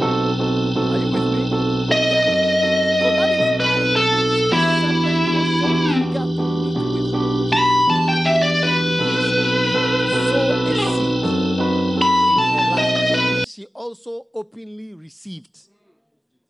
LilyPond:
<<
  \new Staff \with { instrumentName = "Lead electric guitar" } { \time 12/8 \key b \phrygian \tempo 4. = 54 r2 r8 dis''2~ dis''16 b'8 a'8. | e'2 r2 b''8 a''16 g''16 e''16 d''16 b'8~ | b'2~ b'8 r4. b''8 a''16 a''16 dis''16 dis''16 b'8 | }
  \new Staff \with { instrumentName = "Tonewheel organ" } { \time 12/8 \key b \phrygian <c' dis' a' b'>1. | <d' e' g' b'>1. | <c' dis' a' b'>1. | }
  \new Staff \with { instrumentName = "Tine electric piano" } { \time 12/8 \key b \phrygian <c' dis' fis' a'>8 <c' dis' fis' a'>8 <c' dis' fis' a'>8 <c' dis' fis' a'>8 <c' dis' fis' a'>8 <c' dis' fis' a'>8 <c' dis' fis' a'>8 <c' dis' fis' a'>8 <c' dis' fis' a'>8 <c' dis' fis' a'>8 <c' dis' fis' a'>8 <c' dis' fis' a'>8 | <b d' fis' g'>8 <b d' fis' g'>8 <b d' fis' g'>8 <b d' fis' g'>8 <b d' fis' g'>8 <b d' fis' g'>8 <b d' fis' g'>8 <b d' fis' g'>8 <b d' fis' g'>8 <b d' fis' g'>8 <b d' fis' g'>8 <b d' fis' g'>8 | <c' dis' fis' a'>8 <c' dis' fis' a'>8 <c' dis' fis' a'>8 <c' dis' fis' a'>8 <c' dis' fis' a'>8 <c' dis' fis' b'>8 <c' dis' fis' a'>8 <c' dis' fis' b'>8 <c' dis' fis' a'>8 <c' dis' fis' a'>8 <c' dis' fis' c''>8 <c' dis' fis' a'>8 | }
  \new Staff \with { instrumentName = "Fingered electric bass" } { \clef bass \time 12/8 \key b \phrygian b,,4 b,,8 b,,4. fis,4. b,,4. | e,4 e,8 e,4. b,,4. e,4. | b,,4 b,,8 b,,4. fis,4. b,,4. | }
>>